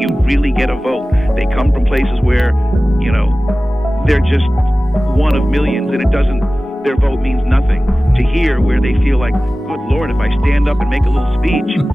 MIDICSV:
0, 0, Header, 1, 8, 480
1, 0, Start_track
1, 0, Tempo, 731707
1, 1803, Time_signature, 4, 2, 24, 8
1, 7831, End_track
2, 0, Start_track
2, 0, Title_t, "Synth pluck"
2, 0, Program_c, 0, 84
2, 1804, Note_on_c, 0, 90, 64
2, 2868, Note_off_c, 0, 90, 0
2, 3481, Note_on_c, 0, 83, 50
2, 3936, Note_off_c, 0, 83, 0
2, 7321, Note_on_c, 0, 87, 77
2, 7776, Note_off_c, 0, 87, 0
2, 7831, End_track
3, 0, Start_track
3, 0, Title_t, "String section"
3, 0, Program_c, 1, 48
3, 0, Note_on_c, 1, 64, 70
3, 0, Note_on_c, 1, 78, 81
3, 0, Note_on_c, 1, 80, 74
3, 1784, Note_off_c, 1, 64, 0
3, 1784, Note_off_c, 1, 78, 0
3, 1804, Note_on_c, 1, 78, 65
3, 1805, Note_on_c, 1, 83, 81
3, 3705, Note_off_c, 1, 78, 0
3, 3705, Note_off_c, 1, 83, 0
3, 3725, Note_on_c, 1, 78, 82
3, 3726, Note_on_c, 1, 76, 67
3, 5617, Note_off_c, 1, 80, 0
3, 5625, Note_off_c, 1, 78, 0
3, 5626, Note_off_c, 1, 76, 0
3, 5644, Note_on_c, 1, 78, 73
3, 5645, Note_on_c, 1, 66, 72
3, 5645, Note_on_c, 1, 83, 78
3, 7545, Note_off_c, 1, 78, 0
3, 7545, Note_off_c, 1, 83, 0
3, 7564, Note_on_c, 1, 76, 70
3, 7564, Note_on_c, 1, 78, 84
3, 7831, Note_off_c, 1, 66, 0
3, 7831, Note_off_c, 1, 76, 0
3, 7831, Note_off_c, 1, 78, 0
3, 7831, End_track
4, 0, Start_track
4, 0, Title_t, "Grand piano"
4, 0, Program_c, 2, 0
4, 0, Note_on_c, 2, 76, 97
4, 338, Note_off_c, 2, 76, 0
4, 367, Note_on_c, 2, 78, 93
4, 606, Note_on_c, 2, 75, 83
4, 612, Note_off_c, 2, 78, 0
4, 828, Note_off_c, 2, 75, 0
4, 846, Note_on_c, 2, 73, 77
4, 1299, Note_off_c, 2, 73, 0
4, 2284, Note_on_c, 2, 75, 91
4, 2522, Note_on_c, 2, 76, 93
4, 2531, Note_off_c, 2, 75, 0
4, 3001, Note_on_c, 2, 78, 104
4, 3017, Note_off_c, 2, 76, 0
4, 3242, Note_on_c, 2, 75, 90
4, 3250, Note_off_c, 2, 78, 0
4, 3481, Note_on_c, 2, 73, 83
4, 3490, Note_off_c, 2, 75, 0
4, 3535, Note_off_c, 2, 73, 0
4, 3721, Note_on_c, 2, 73, 83
4, 3946, Note_off_c, 2, 73, 0
4, 3962, Note_on_c, 2, 76, 85
4, 4417, Note_off_c, 2, 76, 0
4, 6124, Note_on_c, 2, 78, 85
4, 6178, Note_off_c, 2, 78, 0
4, 6362, Note_on_c, 2, 80, 90
4, 6817, Note_off_c, 2, 80, 0
4, 6842, Note_on_c, 2, 83, 102
4, 7066, Note_off_c, 2, 83, 0
4, 7083, Note_on_c, 2, 80, 95
4, 7323, Note_on_c, 2, 78, 83
4, 7331, Note_off_c, 2, 80, 0
4, 7554, Note_off_c, 2, 78, 0
4, 7564, Note_on_c, 2, 78, 82
4, 7618, Note_off_c, 2, 78, 0
4, 7804, Note_on_c, 2, 81, 88
4, 7831, Note_off_c, 2, 81, 0
4, 7831, End_track
5, 0, Start_track
5, 0, Title_t, "FM electric piano"
5, 0, Program_c, 3, 5
5, 0, Note_on_c, 3, 54, 69
5, 0, Note_on_c, 3, 57, 65
5, 0, Note_on_c, 3, 61, 64
5, 0, Note_on_c, 3, 64, 63
5, 0, Note_on_c, 3, 68, 77
5, 5, Control_c, 3, 64, 127
5, 1769, Note_off_c, 3, 54, 0
5, 1774, Note_off_c, 3, 57, 0
5, 1779, Note_off_c, 3, 61, 0
5, 1784, Note_off_c, 3, 64, 0
5, 1787, Note_on_c, 3, 54, 88
5, 1789, Note_off_c, 3, 68, 0
5, 1796, Note_on_c, 3, 56, 81
5, 1807, Note_on_c, 3, 59, 79
5, 1812, Control_c, 3, 64, 0
5, 1816, Note_on_c, 3, 51, 77
5, 1826, Note_on_c, 3, 68, 94
5, 1941, Control_c, 3, 64, 127
5, 3449, Note_off_c, 3, 54, 0
5, 3454, Note_off_c, 3, 56, 0
5, 3459, Note_off_c, 3, 59, 0
5, 3463, Note_off_c, 3, 51, 0
5, 3468, Note_off_c, 3, 68, 0
5, 3477, Note_on_c, 3, 54, 51
5, 3482, Note_on_c, 3, 56, 43
5, 3487, Note_on_c, 3, 59, 44
5, 3492, Note_on_c, 3, 63, 43
5, 3496, Note_on_c, 3, 68, 56
5, 3700, Note_off_c, 3, 54, 0
5, 3708, Note_on_c, 3, 54, 72
5, 3718, Note_on_c, 3, 57, 63
5, 3723, Note_off_c, 3, 56, 0
5, 3725, Note_off_c, 3, 59, 0
5, 3727, Note_on_c, 3, 61, 66
5, 3728, Note_off_c, 3, 63, 0
5, 3730, Note_off_c, 3, 68, 0
5, 3731, Control_c, 3, 64, 0
5, 3737, Note_on_c, 3, 64, 63
5, 3746, Note_on_c, 3, 68, 78
5, 3843, Control_c, 3, 64, 127
5, 5609, Note_off_c, 3, 54, 0
5, 5614, Note_off_c, 3, 57, 0
5, 5619, Note_off_c, 3, 61, 0
5, 5624, Note_off_c, 3, 64, 0
5, 5628, Note_off_c, 3, 68, 0
5, 5629, Note_on_c, 3, 54, 81
5, 5639, Note_on_c, 3, 56, 76
5, 5649, Note_on_c, 3, 59, 74
5, 5653, Control_c, 3, 64, 0
5, 5658, Note_on_c, 3, 63, 78
5, 5668, Note_on_c, 3, 68, 95
5, 5766, Control_c, 3, 64, 127
5, 7530, Note_off_c, 3, 54, 0
5, 7535, Note_off_c, 3, 56, 0
5, 7540, Note_off_c, 3, 59, 0
5, 7544, Note_off_c, 3, 63, 0
5, 7548, Note_on_c, 3, 54, 72
5, 7550, Note_off_c, 3, 68, 0
5, 7557, Note_on_c, 3, 57, 66
5, 7567, Note_on_c, 3, 61, 67
5, 7571, Control_c, 3, 64, 0
5, 7577, Note_on_c, 3, 64, 68
5, 7586, Note_on_c, 3, 67, 62
5, 7621, Note_off_c, 3, 67, 0
5, 7628, Note_on_c, 3, 56, 74
5, 7674, Control_c, 3, 64, 127
5, 7831, Note_off_c, 3, 54, 0
5, 7831, Note_off_c, 3, 56, 0
5, 7831, Note_off_c, 3, 57, 0
5, 7831, Note_off_c, 3, 61, 0
5, 7831, Note_off_c, 3, 64, 0
5, 7831, End_track
6, 0, Start_track
6, 0, Title_t, "Clean electric guitar"
6, 0, Program_c, 4, 27
6, 0, Note_on_c, 4, 54, 87
6, 364, Note_on_c, 4, 57, 61
6, 368, Note_on_c, 4, 64, 64
6, 371, Note_on_c, 4, 68, 71
6, 835, Note_off_c, 4, 57, 0
6, 843, Note_on_c, 4, 57, 71
6, 1316, Note_off_c, 4, 57, 0
6, 1324, Note_on_c, 4, 57, 65
6, 1556, Note_off_c, 4, 57, 0
6, 1560, Note_off_c, 4, 64, 0
6, 1564, Note_on_c, 4, 57, 60
6, 1568, Note_on_c, 4, 64, 62
6, 1569, Note_off_c, 4, 68, 0
6, 1572, Note_on_c, 4, 68, 71
6, 1804, Note_on_c, 4, 44, 88
6, 1823, Note_off_c, 4, 54, 0
6, 1856, Note_off_c, 4, 57, 0
6, 1858, Note_off_c, 4, 64, 0
6, 2284, Note_on_c, 4, 54, 64
6, 2288, Note_on_c, 4, 59, 63
6, 2303, Note_off_c, 4, 68, 0
6, 2762, Note_off_c, 4, 54, 0
6, 2765, Note_on_c, 4, 54, 73
6, 3243, Note_off_c, 4, 54, 0
6, 3245, Note_on_c, 4, 54, 67
6, 3481, Note_off_c, 4, 59, 0
6, 3483, Note_off_c, 4, 54, 0
6, 3485, Note_on_c, 4, 54, 62
6, 3489, Note_on_c, 4, 59, 63
6, 3493, Note_on_c, 4, 63, 67
6, 3722, Note_off_c, 4, 54, 0
6, 3724, Note_off_c, 4, 44, 0
6, 3725, Note_on_c, 4, 54, 85
6, 3778, Note_off_c, 4, 59, 0
6, 3780, Note_off_c, 4, 63, 0
6, 4205, Note_on_c, 4, 57, 60
6, 4209, Note_on_c, 4, 64, 63
6, 4213, Note_on_c, 4, 68, 68
6, 4676, Note_off_c, 4, 57, 0
6, 4684, Note_on_c, 4, 57, 70
6, 5157, Note_off_c, 4, 57, 0
6, 5164, Note_on_c, 4, 57, 64
6, 5396, Note_off_c, 4, 57, 0
6, 5400, Note_off_c, 4, 64, 0
6, 5404, Note_on_c, 4, 57, 60
6, 5408, Note_on_c, 4, 64, 57
6, 5409, Note_off_c, 4, 68, 0
6, 5412, Note_on_c, 4, 68, 67
6, 5643, Note_on_c, 4, 44, 88
6, 5663, Note_off_c, 4, 54, 0
6, 5696, Note_off_c, 4, 57, 0
6, 5697, Note_off_c, 4, 64, 0
6, 6124, Note_on_c, 4, 54, 63
6, 6128, Note_on_c, 4, 59, 66
6, 6132, Note_on_c, 4, 63, 69
6, 6143, Note_off_c, 4, 68, 0
6, 6601, Note_off_c, 4, 54, 0
6, 6603, Note_on_c, 4, 54, 73
6, 7081, Note_off_c, 4, 54, 0
6, 7084, Note_on_c, 4, 54, 65
6, 7320, Note_off_c, 4, 59, 0
6, 7321, Note_off_c, 4, 54, 0
6, 7323, Note_on_c, 4, 54, 63
6, 7324, Note_off_c, 4, 63, 0
6, 7328, Note_on_c, 4, 59, 63
6, 7331, Note_on_c, 4, 63, 70
6, 7561, Note_off_c, 4, 54, 0
6, 7563, Note_off_c, 4, 44, 0
6, 7564, Note_on_c, 4, 54, 90
6, 7617, Note_off_c, 4, 59, 0
6, 7619, Note_off_c, 4, 63, 0
6, 7831, Note_off_c, 4, 54, 0
6, 7831, End_track
7, 0, Start_track
7, 0, Title_t, "808-style bass"
7, 0, Program_c, 5, 38
7, 125, Note_on_c, 5, 30, 96
7, 479, Note_off_c, 5, 30, 0
7, 733, Note_on_c, 5, 30, 102
7, 1069, Note_off_c, 5, 30, 0
7, 1086, Note_on_c, 5, 30, 106
7, 1440, Note_off_c, 5, 30, 0
7, 1458, Note_on_c, 5, 37, 103
7, 1697, Note_on_c, 5, 33, 93
7, 1707, Note_off_c, 5, 37, 0
7, 1800, Note_off_c, 5, 33, 0
7, 1806, Note_on_c, 5, 32, 104
7, 2035, Note_off_c, 5, 32, 0
7, 2045, Note_on_c, 5, 32, 98
7, 2629, Note_off_c, 5, 32, 0
7, 2653, Note_on_c, 5, 39, 106
7, 2897, Note_on_c, 5, 35, 98
7, 2907, Note_off_c, 5, 39, 0
7, 3000, Note_off_c, 5, 35, 0
7, 3007, Note_on_c, 5, 32, 107
7, 3360, Note_off_c, 5, 32, 0
7, 3379, Note_on_c, 5, 32, 99
7, 3712, Note_off_c, 5, 32, 0
7, 3967, Note_on_c, 5, 30, 98
7, 4320, Note_off_c, 5, 30, 0
7, 4574, Note_on_c, 5, 30, 101
7, 4910, Note_off_c, 5, 30, 0
7, 4927, Note_on_c, 5, 30, 102
7, 5168, Note_on_c, 5, 37, 96
7, 5178, Note_off_c, 5, 30, 0
7, 5289, Note_off_c, 5, 37, 0
7, 5299, Note_on_c, 5, 30, 107
7, 5537, Note_on_c, 5, 32, 90
7, 5547, Note_off_c, 5, 30, 0
7, 5640, Note_off_c, 5, 32, 0
7, 5646, Note_on_c, 5, 32, 112
7, 5875, Note_off_c, 5, 32, 0
7, 5885, Note_on_c, 5, 32, 97
7, 6239, Note_off_c, 5, 32, 0
7, 6494, Note_on_c, 5, 32, 105
7, 6830, Note_off_c, 5, 32, 0
7, 6847, Note_on_c, 5, 32, 104
7, 7200, Note_off_c, 5, 32, 0
7, 7218, Note_on_c, 5, 32, 99
7, 7552, Note_off_c, 5, 32, 0
7, 7806, Note_on_c, 5, 30, 97
7, 7831, Note_off_c, 5, 30, 0
7, 7831, End_track
8, 0, Start_track
8, 0, Title_t, "Drums"
8, 13, Note_on_c, 9, 42, 45
8, 79, Note_off_c, 9, 42, 0
8, 123, Note_on_c, 9, 36, 87
8, 124, Note_on_c, 9, 42, 72
8, 189, Note_off_c, 9, 36, 0
8, 190, Note_off_c, 9, 42, 0
8, 256, Note_on_c, 9, 42, 47
8, 321, Note_off_c, 9, 42, 0
8, 362, Note_on_c, 9, 42, 58
8, 371, Note_on_c, 9, 38, 109
8, 428, Note_off_c, 9, 42, 0
8, 437, Note_off_c, 9, 38, 0
8, 494, Note_on_c, 9, 42, 52
8, 559, Note_off_c, 9, 42, 0
8, 606, Note_on_c, 9, 42, 71
8, 672, Note_off_c, 9, 42, 0
8, 732, Note_on_c, 9, 36, 86
8, 733, Note_on_c, 9, 42, 56
8, 743, Note_on_c, 9, 37, 63
8, 797, Note_off_c, 9, 36, 0
8, 799, Note_off_c, 9, 42, 0
8, 808, Note_off_c, 9, 37, 0
8, 844, Note_on_c, 9, 42, 77
8, 910, Note_off_c, 9, 42, 0
8, 979, Note_on_c, 9, 42, 45
8, 1044, Note_off_c, 9, 42, 0
8, 1085, Note_on_c, 9, 36, 94
8, 1150, Note_off_c, 9, 36, 0
8, 1215, Note_on_c, 9, 42, 37
8, 1281, Note_off_c, 9, 42, 0
8, 1289, Note_on_c, 9, 42, 42
8, 1332, Note_on_c, 9, 38, 113
8, 1354, Note_off_c, 9, 42, 0
8, 1368, Note_on_c, 9, 42, 46
8, 1397, Note_off_c, 9, 38, 0
8, 1434, Note_off_c, 9, 42, 0
8, 1454, Note_on_c, 9, 42, 48
8, 1456, Note_on_c, 9, 36, 81
8, 1520, Note_off_c, 9, 42, 0
8, 1522, Note_off_c, 9, 36, 0
8, 1527, Note_on_c, 9, 42, 54
8, 1593, Note_off_c, 9, 42, 0
8, 1607, Note_on_c, 9, 42, 65
8, 1673, Note_off_c, 9, 42, 0
8, 1803, Note_on_c, 9, 36, 110
8, 1803, Note_on_c, 9, 42, 68
8, 1869, Note_off_c, 9, 36, 0
8, 1869, Note_off_c, 9, 42, 0
8, 1932, Note_on_c, 9, 42, 47
8, 1997, Note_off_c, 9, 42, 0
8, 2043, Note_on_c, 9, 36, 90
8, 2043, Note_on_c, 9, 42, 76
8, 2108, Note_off_c, 9, 36, 0
8, 2108, Note_off_c, 9, 42, 0
8, 2174, Note_on_c, 9, 42, 50
8, 2240, Note_off_c, 9, 42, 0
8, 2281, Note_on_c, 9, 42, 62
8, 2290, Note_on_c, 9, 38, 114
8, 2347, Note_off_c, 9, 42, 0
8, 2356, Note_off_c, 9, 38, 0
8, 2413, Note_on_c, 9, 42, 52
8, 2479, Note_off_c, 9, 42, 0
8, 2526, Note_on_c, 9, 42, 80
8, 2591, Note_off_c, 9, 42, 0
8, 2652, Note_on_c, 9, 36, 82
8, 2653, Note_on_c, 9, 42, 58
8, 2662, Note_on_c, 9, 37, 62
8, 2717, Note_off_c, 9, 36, 0
8, 2718, Note_off_c, 9, 42, 0
8, 2728, Note_off_c, 9, 37, 0
8, 2763, Note_on_c, 9, 42, 70
8, 2829, Note_off_c, 9, 42, 0
8, 2897, Note_on_c, 9, 42, 43
8, 2962, Note_off_c, 9, 42, 0
8, 3005, Note_on_c, 9, 36, 103
8, 3071, Note_off_c, 9, 36, 0
8, 3134, Note_on_c, 9, 42, 39
8, 3199, Note_off_c, 9, 42, 0
8, 3208, Note_on_c, 9, 42, 45
8, 3251, Note_on_c, 9, 38, 110
8, 3274, Note_off_c, 9, 42, 0
8, 3288, Note_on_c, 9, 42, 46
8, 3317, Note_off_c, 9, 38, 0
8, 3354, Note_off_c, 9, 42, 0
8, 3374, Note_on_c, 9, 42, 48
8, 3377, Note_on_c, 9, 36, 86
8, 3439, Note_off_c, 9, 42, 0
8, 3442, Note_off_c, 9, 36, 0
8, 3449, Note_on_c, 9, 42, 56
8, 3514, Note_off_c, 9, 42, 0
8, 3529, Note_on_c, 9, 42, 66
8, 3594, Note_off_c, 9, 42, 0
8, 3725, Note_on_c, 9, 42, 69
8, 3790, Note_off_c, 9, 42, 0
8, 3854, Note_on_c, 9, 42, 49
8, 3865, Note_on_c, 9, 37, 78
8, 3920, Note_off_c, 9, 42, 0
8, 3931, Note_off_c, 9, 37, 0
8, 3964, Note_on_c, 9, 36, 88
8, 3966, Note_on_c, 9, 42, 74
8, 4030, Note_off_c, 9, 36, 0
8, 4032, Note_off_c, 9, 42, 0
8, 4097, Note_on_c, 9, 42, 49
8, 4163, Note_off_c, 9, 42, 0
8, 4204, Note_on_c, 9, 42, 60
8, 4213, Note_on_c, 9, 38, 111
8, 4270, Note_off_c, 9, 42, 0
8, 4279, Note_off_c, 9, 38, 0
8, 4335, Note_on_c, 9, 42, 51
8, 4401, Note_off_c, 9, 42, 0
8, 4447, Note_on_c, 9, 46, 55
8, 4512, Note_off_c, 9, 46, 0
8, 4573, Note_on_c, 9, 36, 81
8, 4574, Note_on_c, 9, 42, 54
8, 4583, Note_on_c, 9, 37, 61
8, 4638, Note_off_c, 9, 36, 0
8, 4639, Note_off_c, 9, 42, 0
8, 4649, Note_off_c, 9, 37, 0
8, 4684, Note_on_c, 9, 42, 72
8, 4750, Note_off_c, 9, 42, 0
8, 4819, Note_on_c, 9, 42, 44
8, 4885, Note_off_c, 9, 42, 0
8, 4925, Note_on_c, 9, 36, 96
8, 4991, Note_off_c, 9, 36, 0
8, 5055, Note_on_c, 9, 42, 36
8, 5062, Note_on_c, 9, 38, 68
8, 5120, Note_off_c, 9, 42, 0
8, 5127, Note_off_c, 9, 38, 0
8, 5128, Note_on_c, 9, 42, 53
8, 5171, Note_on_c, 9, 38, 113
8, 5193, Note_off_c, 9, 42, 0
8, 5208, Note_on_c, 9, 42, 65
8, 5237, Note_off_c, 9, 38, 0
8, 5274, Note_off_c, 9, 42, 0
8, 5293, Note_on_c, 9, 42, 46
8, 5297, Note_on_c, 9, 36, 85
8, 5359, Note_off_c, 9, 42, 0
8, 5362, Note_off_c, 9, 36, 0
8, 5401, Note_on_c, 9, 46, 65
8, 5404, Note_on_c, 9, 42, 54
8, 5467, Note_off_c, 9, 46, 0
8, 5470, Note_off_c, 9, 42, 0
8, 5484, Note_on_c, 9, 42, 51
8, 5550, Note_off_c, 9, 42, 0
8, 5565, Note_on_c, 9, 42, 53
8, 5631, Note_off_c, 9, 42, 0
8, 5644, Note_on_c, 9, 36, 110
8, 5644, Note_on_c, 9, 42, 66
8, 5710, Note_off_c, 9, 36, 0
8, 5710, Note_off_c, 9, 42, 0
8, 5773, Note_on_c, 9, 42, 46
8, 5839, Note_off_c, 9, 42, 0
8, 5883, Note_on_c, 9, 36, 90
8, 5883, Note_on_c, 9, 42, 74
8, 5949, Note_off_c, 9, 36, 0
8, 5949, Note_off_c, 9, 42, 0
8, 6015, Note_on_c, 9, 42, 49
8, 6081, Note_off_c, 9, 42, 0
8, 6122, Note_on_c, 9, 42, 62
8, 6130, Note_on_c, 9, 38, 111
8, 6187, Note_off_c, 9, 42, 0
8, 6196, Note_off_c, 9, 38, 0
8, 6253, Note_on_c, 9, 42, 51
8, 6318, Note_off_c, 9, 42, 0
8, 6364, Note_on_c, 9, 42, 81
8, 6430, Note_off_c, 9, 42, 0
8, 6491, Note_on_c, 9, 36, 85
8, 6492, Note_on_c, 9, 42, 55
8, 6501, Note_on_c, 9, 37, 65
8, 6557, Note_off_c, 9, 36, 0
8, 6558, Note_off_c, 9, 42, 0
8, 6567, Note_off_c, 9, 37, 0
8, 6603, Note_on_c, 9, 42, 78
8, 6669, Note_off_c, 9, 42, 0
8, 6737, Note_on_c, 9, 42, 49
8, 6803, Note_off_c, 9, 42, 0
8, 6845, Note_on_c, 9, 36, 92
8, 6910, Note_off_c, 9, 36, 0
8, 6973, Note_on_c, 9, 42, 36
8, 7038, Note_off_c, 9, 42, 0
8, 7047, Note_on_c, 9, 42, 44
8, 7090, Note_on_c, 9, 38, 114
8, 7112, Note_off_c, 9, 42, 0
8, 7127, Note_on_c, 9, 42, 46
8, 7155, Note_off_c, 9, 38, 0
8, 7192, Note_off_c, 9, 42, 0
8, 7214, Note_on_c, 9, 42, 48
8, 7216, Note_on_c, 9, 36, 85
8, 7279, Note_off_c, 9, 42, 0
8, 7282, Note_off_c, 9, 36, 0
8, 7287, Note_on_c, 9, 42, 55
8, 7353, Note_off_c, 9, 42, 0
8, 7368, Note_on_c, 9, 42, 61
8, 7434, Note_off_c, 9, 42, 0
8, 7564, Note_on_c, 9, 42, 64
8, 7630, Note_off_c, 9, 42, 0
8, 7693, Note_on_c, 9, 42, 46
8, 7759, Note_off_c, 9, 42, 0
8, 7804, Note_on_c, 9, 36, 85
8, 7804, Note_on_c, 9, 42, 75
8, 7831, Note_off_c, 9, 36, 0
8, 7831, Note_off_c, 9, 42, 0
8, 7831, End_track
0, 0, End_of_file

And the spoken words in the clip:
You really get a vote. They come from places where, you know, they're just one of millions, and it doesn't. Their vote means nothing. To hear where they feel like, good lord, if I stand up and make a little speech,